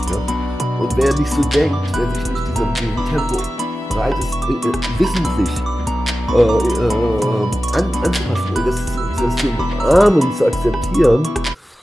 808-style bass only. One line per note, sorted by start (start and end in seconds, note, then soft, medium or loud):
0.00 0.56 B1 loud
0.60 0.89 B2 loud
0.90 1.41 B1 loud
1.43 1.63 B1 loud
1.63 1.93 F#2 loud
1.94 2.24 E1 loud
2.25 2.48 E1 loud
2.46 2.55 E2 loud
2.56 2.96 E1 loud
2.97 3.47 E1 loud
3.91 4.13 E1 loud
4.12 4.21 G1 loud
4.21 4.52 E1 loud
4.74 4.94 E1 loud
4.94 5.16 E1 loud
5.15 5.24 G1 loud
5.25 5.47 B1 loud
5.45 5.56 D2 loud
5.56 5.79 B1 loud
5.77 5.86 D2 loud
5.87 6.27 B1 loud
6.28 7.18 B1 loud
7.22 7.51 B2 loud
7.52 8.03 B1 loud
8.05 8.25 B1 loud
8.25 8.55 F#2 loud
8.56 8.86 E1 loud
8.87 9.10 E1 loud
9.08 9.17 E2 loud
9.18 9.58 E1 loud
9.59 10.10 E1 loud
10.53 10.75 E1 loud
10.74 10.83 G1 loud
10.83 11.14 E1 loud
11.36 11.55 E1 loud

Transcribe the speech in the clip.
Ja? Und wer nicht so denkt, wer sich nicht diesem, diesem Tempo bereit ist, äh, äh, wissentlich äh, äh, an, anzupassen, das zu, das zu umarmen, zu akzeptieren,